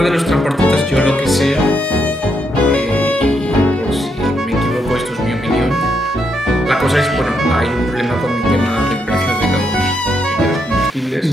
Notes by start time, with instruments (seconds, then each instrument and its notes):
Already playing: violin G#4
0.26 grand piano C#2 C#3 F3 G#3 C#4 G#4, double bass C#2, string section C#4 F4 G#4
0.58 double bass F#1, grand piano F#2 F#3 A3 C#4 A4, string section C#4 F#4 A4, violin C#5
0.76 violin D5
0.91 grand piano C#2 C#3 F#3 A3 C#4 A4, double bass C#2, string section C#4 F#4 A4, violin D5
1.09 violin C#5
1.25 double bass F#1, grand piano F#2 F#3 A3 C#4 A4, string section C#4 F#4 A4, violin B4
1.40 violin C#5
1.55 grand piano G#1 G#2 F#3 C4 D#4 G#4, double bass G#1, string section C4 F#4 G#4, violin D#5
1.90 grand piano D#1 D#2 F#3 C4 D#4 G#4, double bass D#2, string section C4 F#4 G#4
2.22 double bass G#1, grand piano G#1 G#2 F#3 C4 D#4 G#4, string section C4 F#4 G#4
2.40 grand piano A#1, double bass B1
2.49 grand piano B1 C2
2.55 double bass C#2, grand piano C#2 C#3 F3 G#3 C#4 G#4, string section C#4 F4 G#4, violin B4
2.74 violin C#5
2.88 double bass G#1, grand piano G#1 G#2 F3 G#3 C#4 G#4, string section C#4 F4 G#4, violin C#5
3.20 grand piano C#2 C#3 F3 G#3 C#4 G#4, double bass C#2, string section C#4 F4 G#4, violin G#4
3.40 grand piano D#2, violin G#4
3.45 grand piano E2
3.49 grand piano F2 F#2 F#3
3.53 double bass F#1, grand piano A3 C#4 G#4, string section A3 F#4 G#4, violin F#4
3.84 grand piano C#2 C#3 F#3 A3 C#4 G#4, double bass C#2, string section A3 F#4 G#4, violin G#4
3.95 violin F#4
4.03 violin F4
4.11 violin F#4
4.18 double bass F#1, grand piano F#2 F#3 A3 C#4 G#4, string section A3 F#4 G#4
4.22 bandoneon B4
4.37 bandoneon C#5
4.52 double bass A1, grand piano A1 A2 E3 A3 C#4 A4, string section C#4 E4 A4, bandoneon C#5
4.70 bandoneon D5
4.84 grand piano E1 E2, double bass E1, string section C#4 E4 A4
4.88 bandoneon C#5
5.05 bandoneon B4
5.17 grand piano A1 A2, double bass A1, string section C#4 E4 A4, bandoneon A4
5.35 grand piano G1, double bass G#1
5.42 grand piano G#1, bandoneon C#5
5.47 grand piano A1 A#1 A#2 E3 A#3 C#4 F#4, double bass A#1, string section A#3 E4 F#4
5.51 bandoneon E5
5.70 bandoneon C#5
5.82 grand piano A#1 A#2, double bass A#1, string section A#3 E4 F#4
6.14 grand piano A#1 A#2, double bass A#1, string section A#3 E4 F#4, bandoneon E5
6.33 bandoneon D5
6.46 grand piano B1 B2 D3 F#3 B3 F#4, double bass B1, string section B3 D4 F#4
6.65 bandoneon C#5
6.79 grand piano F#1 F#2, double bass F#1, string section B3 D4 F#4, bandoneon B4
6.97 bandoneon E5
7.12 grand piano B1 B2, double bass B1, string section B3 D4 F#4
7.22 bandoneon D5
7.29 double bass D2
7.34 grand piano C#2 D2, bandoneon C#5
7.40 grand piano D#2, double bass E2
7.45 grand piano E2 E3 G#3 B3 G#4, string section B3 E4 G#4
7.62 bandoneon B4
7.76 double bass B1, grand piano B1 B2, string section B3 E4 G#4
7.94 bandoneon G#4
8.09 double bass E2, grand piano E2 E3, string section B3 E4 G#4, bandoneon B4
8.27 bandoneon C#5
8.42 double bass F#1, grand piano F#2 C#3 F#3 A3 F#4, string section A3 C#4 F#4, bandoneon C#5, violin F#5
8.59 bandoneon D5
8.76 double bass C#2, grand piano C#2 C#3, string section A3 C#4 F#4, bandoneon C#5
9.08 double bass F#1, grand piano F#2 F#3, string section A3 C#4 F#4, bandoneon E5, violin C#6
9.27 bandoneon F#5
9.41 double bass F#1, grand piano F#2 D3 F#3 B3 F#4, string section B3 D4 F#4, bandoneon F#5, violin B5
9.58 bandoneon G#5
9.74 double bass F#1, grand piano F#2 F#3, string section B3 D4 F#4, bandoneon F#5
10.05 double bass F#1, grand piano F#2 F#3, string section B3 D4 F#4, bandoneon B4
10.24 bandoneon C#5
10.38 double bass E2, grand piano E2 D3 E3 G#3 B3 E4, string section G#3 D4 E4, bandoneon C#5, violin E5
10.54 bandoneon D5
10.70 double bass B1, grand piano B1 B2, string section G#3 D4 E4, bandoneon C#5